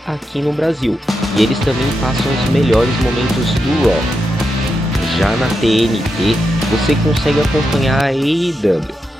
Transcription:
1.08 snare
1.23 snare
1.36 snare
1.61 A1 A2 E3 A3 E4 C5 A5, kick, ride
1.89 A1 A2 E3, ride
2.17 B1 B2 F#3 B3, snare, ride
2.44 A1 A2 E3, ride
2.73 A1 A2 E3 A3, kick, ride
3.01 C2 C3 G3 C4, kick, ride
3.28 A1 A2 E3, snare, ride
3.56 F2 F3 C4 F4, kick, ride
3.84 B1 B2 F#3 B3, kick, ride
4.11 A1 A2 E3, ride
4.40 C2 C3 G3 C4, snare, ride
4.67 A1 A2 E3, ride
4.95 E2 E3 B3 E4, kick, ride
5.23 A1 A2 E3 A3, kick, ride
5.50 snare, ride
5.79 ride
6.06 A1 A2 E3 A3, kick, ride
6.33 A1 A2 E3, ride
6.61 B1 B2 F#3 B3, snare, ride
6.89 A1 A2 E3, ride
7.17 A1 A2 E3 A3, kick, ride
7.43 C2 C3 G3 C4, kick, ride
7.72 A1 A2 E3, snare, ride

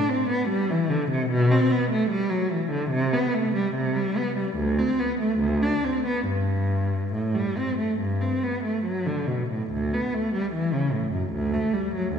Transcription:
0.09 C4
0.30 B3
0.49 G3
0.70 E3
0.90 D3
1.11 C3
1.31 B2
1.51 C4
1.71 B3
1.91 A3
2.10 G3
2.30 F#3
2.50 E3
2.71 D3
2.91 C3
3.13 B3
3.34 A3
3.56 G3
3.75 C3
3.95 G3
4.17 B3
4.37 G3
4.57 D2
4.78 C4
4.99 B3
5.21 A3
5.40 D2
5.62 D4
5.85 C4
6.07 B3
6.26 G2
7.14 A2
7.35 G3
7.58 C4
7.79 A3
8.00 G2
8.21 C4
8.43 B3
8.64 A3
8.85 F#3
9.06 D3
9.27 B2
9.50 A2
9.72 D2
9.94 B3
10.14 A3
10.34 G3
10.53 E3
10.73 C#3
10.93 A2
11.12 F#2
11.32 D2
11.54 A3
11.74 G3
11.95 F#3
12.13 D2

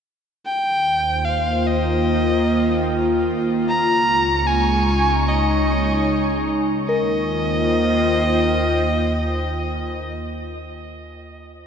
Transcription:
0.46 D#2 D#3 G5
0.78 C5
1.09 A#3 F4
1.25 F5
1.29 C5
1.67 D#5
1.93 G5
3.68 C#2 C#3 A#5 C#6
3.94 G#3
4.47 G#5
4.79 D#4
5.09 C#5
5.13 G#5
5.28 D#5
6.88 D#2 D#3 A#4 D#5
7.01 A#3
7.12 F4
7.24 C5
7.35 G5

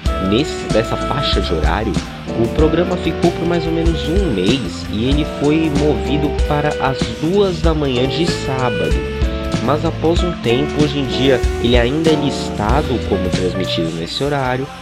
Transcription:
0.05 D2 F#3 B3 E4 A4 B4, kick, closed hi-hat
0.38 F#4, shaker
0.57 snare
0.69 A1 E4, snare, closed hi-hat
0.99 F#3 B3 E4 A4 E5, shaker
1.33 C#2, kick, closed hi-hat
1.64 kick, closed hi-hat, shaker
1.94 D#2, snare, closed hi-hat
2.26 F#3 B3 E4 A4 D5, shaker
2.57 E2 F#3 B3 E4 A4 D5, kick, closed hi-hat
2.85 F4
2.90 F#4, shaker
3.21 B1 G4, snare, closed hi-hat
3.54 shaker
3.86 D2 B4, kick, closed hi-hat
4.16 kick, shaker
4.46 F2, snare, closed hi-hat
4.80 shaker
5.06 F#3 D#4
5.11 E2 B3 E4 A4 D5, kick, closed hi-hat
5.43 F#4, closed hi-hat, shaker
5.75 C#2 G4, snare, closed hi-hat
6.05 F#3 B3 E4 A4 E5, shaker
6.38 D2 B4, kick, closed hi-hat
6.71 closed hi-hat, shaker
6.99 D#2, snare, closed hi-hat
7.33 shaker
7.64 D2, kick, closed hi-hat
7.94 E3 B3 E4 G4 A4 C#5, shaker
8.27 A1 A4, snare, closed hi-hat
8.59 B4, shaker
8.90 C#2 A4, kick, closed hi-hat
9.20 F#3 B3 E4 A4 C#5, kick, shaker
9.52 A1, snare, closed hi-hat
9.85 shaker
10.16 D2 E4, kick, closed hi-hat
10.48 F#4, shaker
10.68 snare
10.79 C#2 F#4, snare, closed hi-hat
11.09 F#3 B3 E4 A4 E5, shaker
11.30 muted upright bass stroke
11.43 E2, kick, closed hi-hat
11.74 kick, shaker
12.05 D#2 F3 C4 D#4 A4 F5, snare, closed hi-hat
12.11 F#3
12.38 shaker
12.69 E2 G3 D4 F#4 B4, kick, crash
13.02 shaker
13.13 C#5
13.33 B1, snare, closed hi-hat
13.55 D5
13.64 shaker

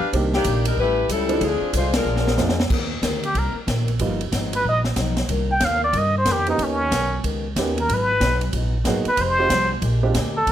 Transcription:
Already playing: D4 G4 B4 F5
0.00 muted upright bass stroke
0.13 C2 C3 D#3 A#3 C4 D4 G4, kick, ride
0.33 D#3 A#3 D4 G4, snare
0.44 A#1 C3 D#3 A#3 D4, kick, hi-hat pedal, ride
0.65 G3 D4 D#4 A#4, ride
0.77 A1 A2 G3 A3 C#4 E4 G4 B4, kick
0.82 F4
1.08 C#2 A2 G3 C#4 E4 F4, kick, hi-hat pedal, ride
1.13 G3 C#4 A4
1.29 F3 G#3 C4 D4 E4, ride
1.40 D2 D3 G#3 C4 F4, kick, ride
1.44 F3 C4 D4 G#4
1.61 muted upright bass stroke
1.73 C2 D3 G#3 C4 D4 F4 C5, kick, hi-hat pedal, ride
1.77 F4
1.93 G#3 D4 F4 A#4, snare, ride
2.05 A#1 A#2 F3 G#3 D4
2.17 snare
2.28 snare
2.37 F2 A#2 F3 G#3 A#3 C4 D4 F4, snare, hi-hat pedal
2.49 snare
2.60 snare
2.70 D#2 D#3 A#3 C4 G4, kick, crash
3.02 D2 D#3 A#3 C4 G4, kick, snare, hi-hat pedal, ride
3.23 G4, ride
3.35 C2 D#3 A#3 C4 G4, kick, ride
3.39 A#4
3.54 muted upright bass stroke
3.67 A#1 D#3 A#3 C4 G4, kick, snare, hi-hat pedal, ride
3.88 ride
3.99 G1 G2 F3 G3 A#3 B3 D#4 F4, kick, ride
4.21 ride
4.32 G#1 G2 F3 B3 D#4, kick, snare, hi-hat pedal, ride
4.53 B4, ride
4.64 A#1 G2 F3 B3 D#4, kick
4.69 D#5
4.84 snare
4.96 B1 G2 F3 B3 D#4, kick, snare, hi-hat pedal, ride
5.17 snare, ride
5.29 C2 C3 D#3 A#3 D4, kick, ride
5.52 G5
5.60 D#2 C3 D#3 A#3 D4, kick, snare, hi-hat pedal, ride
5.65 F5
5.84 D5
5.93 G2 C3 D#3 A#3 D4, kick, ride
5.98 D#5
6.18 C5
6.25 F2 C3 D#3 A#3 D4, kick, snare, hi-hat pedal, ride
6.32 G4
6.46 A#3 B3 C#4 D#4 G4, ride
6.58 D#2 D#3 B3 C#4 G4, kick, ride
6.64 C#4
6.91 B1 D#3 B3 C#4 G4, kick, snare, hi-hat pedal, ride
7.24 C#2 D#3 B3 C#4 G4, kick, ride
7.56 D#2 D#3 A#3 B3 C#4 D#4 G4, kick, snare, hi-hat pedal, ride
7.78 A#4, ride
7.89 G#1 G#2 F#3 B3 D#4, kick, ride
7.94 B4
8.20 B1 G#2 F#3 B3 D#4, kick, snare, hi-hat pedal, ride
8.41 ride
8.53 A#1 G#2 F#3 B3, kick, ride
8.57 D#4
8.84 G#1 G#2 F#3 A#3 B3 D#4 F#4 G#4, kick, snare, hi-hat pedal, ride
9.05 muted upright bass stroke, ride
9.09 B4
9.17 F1 F3 G#3 D#4 G4, kick, ride
9.21 C5
9.39 G#3 C4 D#4 F4 G4
9.49 C2 F3 G#3 D#4 G4, kick, snare, hi-hat pedal, ride
9.82 A#1 A#2 G#3 D4 G4, kick, ride
10.03 G#3 C4 D4 F4 G4
10.14 D2 A#2 G#3 D4 G4, kick, snare, hi-hat pedal, ride
10.37 A4
10.46 D#2 D#3 A#3 C4 G4, kick, ride

